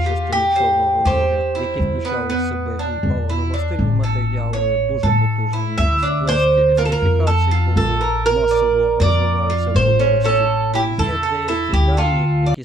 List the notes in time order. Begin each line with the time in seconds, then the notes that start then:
Already playing: E2 F4
0.06 G4
0.32 G4
0.56 C5
1.05 E2 G4 C5
1.55 E4
1.79 E2
2.05 B3
2.30 B3
2.79 D4
3.03 E2
3.29 E4
3.54 D4
3.79 A1
4.04 A4
4.53 C#5
5.03 A2 A4
5.53 E4
5.78 D2 E5
6.03 D4
6.27 D4 C5
6.77 F4 A#4
6.85 A4
6.92 A#4
7.02 F2
7.27 A4
7.51 F4
7.76 A#1 A4
8.01 A#4
8.26 A#4
8.51 D5
9.00 F2 A#4 D5
9.50 F4
9.75 A1 C5
9.99 C#4
10.24 C#4 A4
10.74 E4 G4
10.98 E2 A4
11.23 A4
11.48 E4 A4
11.72 D2 G4
11.97 F4 A4
12.46 D5